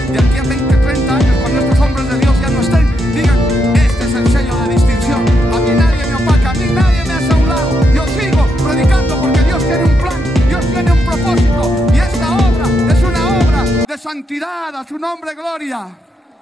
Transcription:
0.06 C3 C4 E4 A#4 C5, closed hi-hat
0.19 C2 G4, kick, snare, closed hi-hat
0.44 C3 E4, open hi-hat, low conga
0.59 C3, closed hi-hat
0.70 C2 G4, kick, closed hi-hat
0.84 closed hi-hat
0.94 C3 C4 E4 A#4 D5, open hi-hat, high conga
1.09 C3, cross-stick, closed hi-hat
1.20 C2 A4, kick, snare, closed hi-hat
1.34 closed hi-hat, high conga
1.46 C3 C4 E4 G4 A#4 D5, open hi-hat
1.61 C3, closed hi-hat, high bongo
1.71 C2 G4, kick, closed hi-hat
1.86 cross-stick
1.97 C3 E4, cross-stick, open hi-hat
2.10 C3 C4 E4 A#4 C5, open hi-hat
2.22 C2 E4, kick, snare, closed hi-hat
2.36 high conga
2.48 A#2 G4, open hi-hat, low conga
2.62 A#2, closed hi-hat, high conga
2.73 A#1, kick, closed hi-hat
2.87 closed hi-hat
2.92 A#4
2.98 A#2 A#3 F4 A4 D5, open hi-hat, high bongo, high conga
3.13 A#2, closed hi-hat
3.24 A#1, kick, snare, closed hi-hat
3.39 high conga
3.48 A#2 A#3 F4 A4 C5 D5, open hi-hat
3.63 A#2, closed hi-hat
3.74 A#1 D5, kick, closed hi-hat
3.89 cross-stick
4.00 A#2 A#4, cross-stick, snare, open hi-hat, high bongo
4.13 A#2 A#3 F4 C5 A5, closed hi-hat
4.26 A#1, kick, snare, closed hi-hat
4.51 A#2, open hi-hat, low conga
4.65 A#2, closed hi-hat
4.77 A#1 A4, kick, closed hi-hat
4.91 closed hi-hat
5.02 A#2 A#3 F4 G4 A4 D5, open hi-hat, high bongo, high conga
5.16 A#2, cross-stick, closed hi-hat
5.27 A#1 F4, kick, snare, closed hi-hat
5.42 closed hi-hat, high conga
5.53 A#2 A#3 F4 A4 D5, open hi-hat
5.67 A#2, closed hi-hat, high bongo
5.78 A#1, kick, closed hi-hat
5.93 cross-stick
6.04 A#2, cross-stick, open hi-hat, high bongo
6.18 A#2, open hi-hat
6.29 A#1 C5, kick, snare, closed hi-hat
6.44 high conga
6.54 A#2 A#3 F4 A4 D5, open hi-hat, low conga
6.69 A#2, closed hi-hat, high conga, low conga
6.80 C2 E5, kick, closed hi-hat, shaker
6.95 closed hi-hat
7.05 C3 C4 E4 A#4 D5, open hi-hat, high bongo, high conga, shaker
7.20 C3, closed hi-hat, shaker
7.31 C2 A#4, kick, snare, closed hi-hat, shaker
7.45 high conga, shaker
7.56 C3 C4 E4 A#4 D5, open hi-hat, shaker
7.71 C3, closed hi-hat, shaker
7.82 C2 C5, kick, closed hi-hat, shaker
7.96 cross-stick, shaker
8.07 C3 C5, cross-stick, snare, open hi-hat, high bongo, shaker
8.21 C3 C4 E4 A#4 C5, closed hi-hat, shaker
8.33 C2 A#4, kick, snare, closed hi-hat, shaker
8.48 shaker
8.58 C3 G4, open hi-hat, low conga, shaker
8.72 C3, closed hi-hat, shaker
8.83 C2 A#4, kick, closed hi-hat, shaker
8.98 closed hi-hat
9.08 C3 C4 E4 A#4 D5, open hi-hat, high conga, shaker
9.23 C3, cross-stick, closed hi-hat, shaker
9.34 C2 C5, kick, snare, closed hi-hat, shaker
9.49 closed hi-hat, high conga, shaker
9.59 C3 C4 E4 A#4 D5, open hi-hat, shaker
9.74 C3, closed hi-hat, high bongo, shaker
9.85 C2 A#4, kick, closed hi-hat, shaker
10.00 cross-stick, shaker
10.10 C3 G4, cross-stick, open hi-hat, shaker
10.24 C3 C4 E4 A#4 C5, open hi-hat, shaker
10.36 C2 A4, kick, snare, closed hi-hat, shaker
10.51 high conga, shaker
10.61 A#2 A#4, open hi-hat, low conga, shaker
10.75 A#2, closed hi-hat, high conga, shaker
10.87 A#1 C5, kick, closed hi-hat, shaker
11.01 closed hi-hat
11.11 A#2 A#3 F4 A#4 D5 A5, open hi-hat, high bongo, high conga, shaker
11.26 A#2, closed hi-hat, shaker
11.37 A#1, kick, snare, closed hi-hat, shaker
11.52 high conga, shaker
11.63 A#2 A#3 F4 A4 D5, open hi-hat, shaker
11.77 A#2, closed hi-hat, shaker
11.88 A#1 G4, kick, closed hi-hat, shaker
12.03 cross-stick, shaker
12.13 A#2 A4, cross-stick, snare, open hi-hat, high bongo, shaker
12.27 A#2 A#3 F4 A4 C5, closed hi-hat, shaker
12.39 A#1, kick, snare, closed hi-hat, shaker
12.54 shaker
12.64 A#2 A4, open hi-hat, low conga, shaker
12.78 A#2, closed hi-hat, shaker
12.90 A#1 F4, kick, closed hi-hat, shaker
13.04 snare, closed hi-hat, shaker
13.15 A#2 A#3 F4 A4 D5, open hi-hat, high conga, shaker
13.29 A#2, closed hi-hat, low conga, shaker
13.41 A#1, kick, snare, closed hi-hat, shaker
13.55 closed hi-hat, high conga, shaker
13.66 A#2 A#3 F4 A4 D5, open hi-hat, shaker
13.80 A#2, closed hi-hat, high bongo, shaker

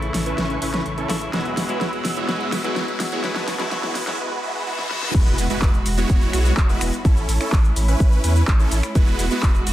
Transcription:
Already playing: C#3 E3 A3 E4 A4 E5 C#6, riser
0.02 closed hi-hat
0.14 A1, snare, open hi-hat
0.26 C#4 E4 B4, closed hi-hat
0.38 A1, snare, closed hi-hat
0.50 closed hi-hat
0.62 A1 C#4 E4 B4, open hi-hat
0.74 snare, closed hi-hat
0.86 A1, closed hi-hat
0.98 C#4 E4 A4, closed hi-hat
1.09 A1 C#3 E3 A3 E4, snare, open hi-hat
1.21 closed hi-hat
1.33 E1 B2 F#3 G#3 B3 E4 F#4 G#4 B4 F#5 E6, snare, closed hi-hat
1.45 E1, closed hi-hat
1.57 E1, snare, open hi-hat
1.68 B2 F#3 G#3 B3 E4 F#4 B4, closed hi-hat
1.81 E1, snare, closed hi-hat
1.93 closed hi-hat
2.05 E1, snare, open hi-hat
2.17 G#3 B3 E4 F#4 C#5, closed hi-hat
2.28 E1 B2 F#3 G#3 B3 E4 F#4 B4, snare, closed hi-hat
2.41 closed hi-hat
2.52 E1, snare, open hi-hat
2.63 B2 F#3 G#3 B3 E4 F#4 B4, closed hi-hat
2.76 E1, snare, closed hi-hat
2.88 closed hi-hat
3.00 E1, snare, open hi-hat
3.12 G#3 B3 E4 F#4 C#5, closed hi-hat
3.23 F#1 B2 F#3 G#3 B3 E4 F#4 B4 F#5 A5 C#6, snare, closed hi-hat
3.36 F#1, snare, closed hi-hat
3.48 F#1, snare, open hi-hat
3.58 B2 F#3 G#3 B3 E4 F#4 B4, snare, closed hi-hat
3.71 F#1 B2 F#3 G#3 B3 E4 F#4 B4, snare, closed hi-hat
3.83 snare, closed hi-hat
3.95 F#1, snare, open hi-hat
4.06 B2 F#3 G#3 B3 E4 F#4 B4, snare
4.19 G#3 B3 E4 F#4 B4, reverse cymbal
4.43 G#3 B3 E4 F#4 B4
4.67 G#3 B3 E4 F#4 B4
4.79 snare
4.90 G#3 B3 E4 F#4 B4, snare
5.03 snare
5.14 E1 G#3 B3 E4 F#4 B4, kick, closed hi-hat, crash, impact, shaker
5.26 E1, closed hi-hat, shaker
5.38 E1, open hi-hat, shaker
5.50 G#3 B3 E4 F#4 B4, closed hi-hat, shaker
5.62 E1, kick, clap, closed hi-hat, shaker
5.74 closed hi-hat, shaker
5.86 E1, open hi-hat, shaker
5.98 G#3 B3 E4 F#4 C#5, closed hi-hat, shaker
6.10 E1, kick, closed hi-hat, shaker
6.22 closed hi-hat, shaker
6.33 B1 G#3 B3 E4 F#4 C#5, finger snap, open hi-hat, shaker
6.45 closed hi-hat, shaker
6.57 E1, kick, clap, closed hi-hat, shaker
6.69 G#3 B3 E4 F#4 B4, closed hi-hat, shaker
6.81 E1, finger snap, open hi-hat, shaker
6.93 closed hi-hat, shaker
7.05 A1 A3 C#4 E4 A4, kick, closed hi-hat, shaker
7.17 A1, closed hi-hat, shaker
7.29 A1, open hi-hat, shaker
7.41 C#4 E4 A4, finger snap, closed hi-hat, shaker
7.52 A1, kick, clap, closed hi-hat, shaker
7.65 closed hi-hat, shaker
7.76 A1, open hi-hat, shaker
7.88 C#4 E4 B4, closed hi-hat, shaker
8.00 A1, kick, closed hi-hat, shaker
8.12 closed hi-hat, shaker
8.24 E2 C#4 E4 B4, open hi-hat, shaker
8.36 closed hi-hat, shaker
8.48 A1, kick, clap, closed hi-hat, shaker
8.60 C#4 E4 A4, closed hi-hat, shaker
8.71 A1, open hi-hat, shaker
8.83 finger snap, closed hi-hat, shaker
8.95 E1 G#3 B3 E4 F#4 B4, kick, closed hi-hat, shaker
9.07 E1, closed hi-hat, shaker
9.19 E1, open hi-hat, shaker
9.31 G#3 B3 E4 F#4 B4, closed hi-hat, shaker
9.43 E1, kick, clap, closed hi-hat, shaker
9.55 closed hi-hat, shaker
9.67 E1, open hi-hat, shaker

